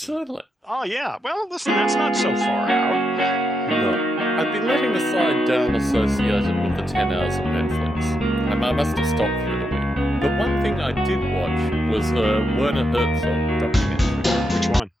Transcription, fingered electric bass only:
0, 0, Header, 1, 2, 480
1, 0, Start_track
1, 0, Tempo, 502934
1, 1588, Time_signature, 4, 2, 24, 8
1, 14123, End_track
2, 0, Start_track
2, 0, Title_t, "Fingered electric bass"
2, 0, Program_c, 0, 33
2, 5426, Note_on_c, 0, 37, 87
2, 5621, Note_off_c, 0, 37, 0
2, 5666, Note_on_c, 0, 37, 75
2, 5861, Note_off_c, 0, 37, 0
2, 5910, Note_on_c, 0, 37, 82
2, 6103, Note_off_c, 0, 37, 0
2, 6146, Note_on_c, 0, 41, 82
2, 6386, Note_on_c, 0, 30, 85
2, 6400, Note_off_c, 0, 41, 0
2, 6581, Note_off_c, 0, 30, 0
2, 6625, Note_on_c, 0, 37, 78
2, 6820, Note_off_c, 0, 37, 0
2, 6863, Note_on_c, 0, 30, 79
2, 7059, Note_off_c, 0, 30, 0
2, 7105, Note_on_c, 0, 39, 81
2, 7300, Note_off_c, 0, 39, 0
2, 7347, Note_on_c, 0, 39, 85
2, 7541, Note_off_c, 0, 39, 0
2, 7590, Note_on_c, 0, 39, 74
2, 7783, Note_off_c, 0, 39, 0
2, 7830, Note_on_c, 0, 37, 84
2, 8215, Note_off_c, 0, 37, 0
2, 8309, Note_on_c, 0, 39, 91
2, 8503, Note_off_c, 0, 39, 0
2, 8556, Note_on_c, 0, 39, 77
2, 8746, Note_off_c, 0, 39, 0
2, 8785, Note_on_c, 0, 35, 81
2, 9172, Note_off_c, 0, 35, 0
2, 9267, Note_on_c, 0, 37, 85
2, 9461, Note_off_c, 0, 37, 0
2, 9506, Note_on_c, 0, 37, 80
2, 9701, Note_off_c, 0, 37, 0
2, 9756, Note_on_c, 0, 37, 81
2, 9947, Note_off_c, 0, 37, 0
2, 9987, Note_on_c, 0, 37, 84
2, 10181, Note_off_c, 0, 37, 0
2, 10232, Note_on_c, 0, 30, 83
2, 10424, Note_off_c, 0, 30, 0
2, 10465, Note_on_c, 0, 37, 84
2, 10660, Note_off_c, 0, 37, 0
2, 10700, Note_on_c, 0, 30, 83
2, 10897, Note_off_c, 0, 30, 0
2, 10943, Note_on_c, 0, 39, 76
2, 11139, Note_off_c, 0, 39, 0
2, 11189, Note_on_c, 0, 39, 89
2, 11382, Note_off_c, 0, 39, 0
2, 11426, Note_on_c, 0, 39, 81
2, 11620, Note_off_c, 0, 39, 0
2, 11670, Note_on_c, 0, 37, 80
2, 12054, Note_off_c, 0, 37, 0
2, 12149, Note_on_c, 0, 39, 83
2, 12342, Note_off_c, 0, 39, 0
2, 12384, Note_on_c, 0, 39, 79
2, 12579, Note_off_c, 0, 39, 0
2, 12627, Note_on_c, 0, 39, 81
2, 13013, Note_off_c, 0, 39, 0
2, 13115, Note_on_c, 0, 37, 83
2, 13305, Note_off_c, 0, 37, 0
2, 13352, Note_on_c, 0, 37, 76
2, 13543, Note_off_c, 0, 37, 0
2, 13589, Note_on_c, 0, 37, 79
2, 13782, Note_off_c, 0, 37, 0
2, 13830, Note_on_c, 0, 41, 85
2, 14022, Note_off_c, 0, 41, 0
2, 14070, Note_on_c, 0, 30, 86
2, 14123, Note_off_c, 0, 30, 0
2, 14123, End_track
0, 0, End_of_file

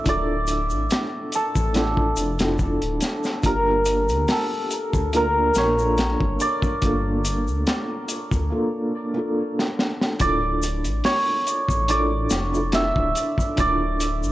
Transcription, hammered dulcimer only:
0, 0, Header, 1, 2, 480
1, 0, Start_track
1, 0, Key_signature, -1, "minor"
1, 0, Tempo, 845070
1, 33, Time_signature, 4, 2, 24, 8
1, 8133, End_track
2, 0, Start_track
2, 0, Title_t, "Hammered dulcimer"
2, 0, Program_c, 0, 15
2, 0, Note_on_c, 0, 76, 96
2, 50, Note_on_c, 0, 74, 103
2, 769, Note_on_c, 0, 69, 81
2, 870, Note_off_c, 0, 76, 0
2, 1448, Note_off_c, 0, 74, 0
2, 1964, Note_on_c, 0, 70, 92
2, 1998, Note_off_c, 0, 69, 0
2, 2450, Note_on_c, 0, 69, 76
2, 2484, Note_off_c, 0, 70, 0
2, 2934, Note_on_c, 0, 70, 93
2, 2968, Note_off_c, 0, 69, 0
2, 3169, Note_on_c, 0, 73, 106
2, 3643, Note_on_c, 0, 74, 99
2, 3677, Note_off_c, 0, 73, 0
2, 4540, Note_off_c, 0, 70, 0
2, 5042, Note_off_c, 0, 74, 0
2, 5799, Note_on_c, 0, 74, 106
2, 6276, Note_on_c, 0, 73, 95
2, 6310, Note_off_c, 0, 74, 0
2, 6758, Note_on_c, 0, 74, 99
2, 6793, Note_off_c, 0, 73, 0
2, 7239, Note_on_c, 0, 76, 102
2, 7720, Note_off_c, 0, 74, 0
2, 7723, Note_on_c, 0, 74, 105
2, 8133, Note_off_c, 0, 74, 0
2, 8133, Note_off_c, 0, 76, 0
2, 8133, End_track
0, 0, End_of_file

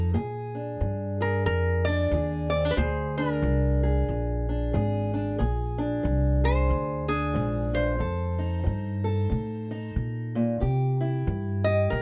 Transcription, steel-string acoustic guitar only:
0, 0, Header, 1, 2, 480
1, 0, Start_track
1, 0, Tempo, 654308
1, 106, Time_signature, 4, 2, 24, 8
1, 8816, End_track
2, 0, Start_track
2, 0, Title_t, "Steel-string acoustic guitar"
2, 0, Program_c, 0, 25
2, 0, Note_on_c, 0, 63, 46
2, 0, Note_on_c, 0, 69, 59
2, 82, Note_off_c, 0, 63, 0
2, 84, Note_off_c, 0, 69, 0
2, 101, Note_on_c, 0, 46, 60
2, 105, Note_on_c, 0, 68, 66
2, 402, Note_on_c, 0, 62, 45
2, 546, Note_off_c, 0, 46, 0
2, 591, Note_on_c, 0, 53, 53
2, 882, Note_off_c, 0, 68, 0
2, 885, Note_on_c, 0, 68, 55
2, 1031, Note_off_c, 0, 53, 0
2, 1072, Note_on_c, 0, 41, 55
2, 1373, Note_off_c, 0, 62, 0
2, 1376, Note_on_c, 0, 62, 52
2, 1512, Note_off_c, 0, 41, 0
2, 1558, Note_on_c, 0, 53, 57
2, 1561, Note_off_c, 0, 68, 0
2, 1564, Note_on_c, 0, 68, 61
2, 1843, Note_off_c, 0, 62, 0
2, 1846, Note_on_c, 0, 60, 51
2, 1943, Note_off_c, 0, 60, 0
2, 1943, Note_on_c, 0, 62, 47
2, 1996, Note_off_c, 0, 53, 0
2, 2034, Note_off_c, 0, 62, 0
2, 2034, Note_on_c, 0, 46, 64
2, 2035, Note_off_c, 0, 68, 0
2, 2038, Note_on_c, 0, 68, 62
2, 2337, Note_on_c, 0, 62, 55
2, 2474, Note_off_c, 0, 46, 0
2, 2517, Note_on_c, 0, 53, 55
2, 2809, Note_off_c, 0, 68, 0
2, 2812, Note_on_c, 0, 68, 54
2, 2956, Note_off_c, 0, 53, 0
2, 3002, Note_on_c, 0, 41, 62
2, 3285, Note_off_c, 0, 62, 0
2, 3293, Note_on_c, 0, 62, 47
2, 3438, Note_off_c, 0, 41, 0
2, 3468, Note_off_c, 0, 68, 0
2, 3472, Note_on_c, 0, 53, 69
2, 3477, Note_on_c, 0, 68, 61
2, 3760, Note_off_c, 0, 62, 0
2, 3768, Note_on_c, 0, 62, 58
2, 3914, Note_off_c, 0, 53, 0
2, 3931, Note_off_c, 0, 68, 0
2, 3932, Note_off_c, 0, 62, 0
2, 3951, Note_on_c, 0, 46, 66
2, 3954, Note_on_c, 0, 68, 64
2, 4243, Note_on_c, 0, 62, 54
2, 4393, Note_off_c, 0, 46, 0
2, 4425, Note_on_c, 0, 53, 56
2, 4715, Note_off_c, 0, 68, 0
2, 4724, Note_on_c, 0, 68, 59
2, 4870, Note_off_c, 0, 53, 0
2, 4909, Note_on_c, 0, 41, 59
2, 5189, Note_off_c, 0, 62, 0
2, 5198, Note_on_c, 0, 62, 56
2, 5352, Note_off_c, 0, 41, 0
2, 5383, Note_on_c, 0, 44, 58
2, 5672, Note_off_c, 0, 44, 0
2, 5675, Note_on_c, 0, 43, 55
2, 5847, Note_off_c, 0, 62, 0
2, 5850, Note_off_c, 0, 68, 0
2, 5857, Note_off_c, 0, 43, 0
2, 5860, Note_on_c, 0, 41, 64
2, 5869, Note_on_c, 0, 69, 66
2, 6152, Note_on_c, 0, 63, 48
2, 6307, Note_off_c, 0, 41, 0
2, 6335, Note_on_c, 0, 53, 55
2, 6624, Note_off_c, 0, 69, 0
2, 6633, Note_on_c, 0, 69, 58
2, 6785, Note_off_c, 0, 53, 0
2, 6819, Note_on_c, 0, 48, 63
2, 7113, Note_off_c, 0, 63, 0
2, 7122, Note_on_c, 0, 63, 52
2, 7267, Note_off_c, 0, 48, 0
2, 7595, Note_on_c, 0, 46, 57
2, 7764, Note_off_c, 0, 69, 0
2, 7768, Note_off_c, 0, 63, 0
2, 7776, Note_off_c, 0, 46, 0
2, 7779, Note_on_c, 0, 48, 61
2, 7785, Note_on_c, 0, 67, 54
2, 8074, Note_on_c, 0, 64, 49
2, 8226, Note_off_c, 0, 48, 0
2, 8269, Note_on_c, 0, 52, 52
2, 8552, Note_off_c, 0, 67, 0
2, 8555, Note_on_c, 0, 67, 54
2, 8710, Note_off_c, 0, 52, 0
2, 8744, Note_on_c, 0, 43, 59
2, 8816, Note_off_c, 0, 43, 0
2, 8816, Note_off_c, 0, 64, 0
2, 8816, Note_off_c, 0, 67, 0
2, 8816, End_track
0, 0, End_of_file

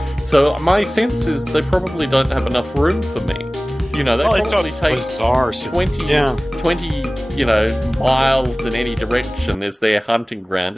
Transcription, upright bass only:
0, 0, Header, 1, 2, 480
1, 0, Start_track
1, 0, Key_signature, -4, "major"
1, 0, Tempo, 517241
1, 647, Time_signature, 4, 2, 24, 8
1, 8861, End_track
2, 0, Start_track
2, 0, Title_t, "Upright bass"
2, 0, Program_c, 0, 32
2, 0, Note_on_c, 0, 36, 100
2, 649, Note_off_c, 0, 36, 0
2, 649, Note_on_c, 0, 39, 91
2, 930, Note_off_c, 0, 39, 0
2, 1014, Note_on_c, 0, 34, 89
2, 1493, Note_off_c, 0, 34, 0
2, 1493, Note_on_c, 0, 36, 89
2, 1579, Note_off_c, 0, 36, 0
2, 1605, Note_on_c, 0, 39, 98
2, 1789, Note_off_c, 0, 39, 0
2, 1850, Note_on_c, 0, 36, 84
2, 2065, Note_off_c, 0, 36, 0
2, 2088, Note_on_c, 0, 37, 77
2, 2303, Note_off_c, 0, 37, 0
2, 2329, Note_on_c, 0, 39, 82
2, 2544, Note_off_c, 0, 39, 0
2, 2566, Note_on_c, 0, 39, 90
2, 2848, Note_off_c, 0, 39, 0
2, 2939, Note_on_c, 0, 34, 73
2, 3415, Note_off_c, 0, 34, 0
2, 3415, Note_on_c, 0, 37, 88
2, 4479, Note_off_c, 0, 37, 0
2, 4479, Note_on_c, 0, 32, 98
2, 4764, Note_off_c, 0, 32, 0
2, 4855, Note_on_c, 0, 39, 76
2, 5330, Note_on_c, 0, 29, 87
2, 5344, Note_off_c, 0, 39, 0
2, 6402, Note_off_c, 0, 29, 0
2, 6402, Note_on_c, 0, 31, 85
2, 6685, Note_off_c, 0, 31, 0
2, 6771, Note_on_c, 0, 37, 83
2, 7254, Note_on_c, 0, 29, 89
2, 7268, Note_off_c, 0, 37, 0
2, 8328, Note_off_c, 0, 29, 0
2, 8328, Note_on_c, 0, 32, 89
2, 8610, Note_off_c, 0, 32, 0
2, 8702, Note_on_c, 0, 39, 78
2, 8861, Note_off_c, 0, 39, 0
2, 8861, End_track
0, 0, End_of_file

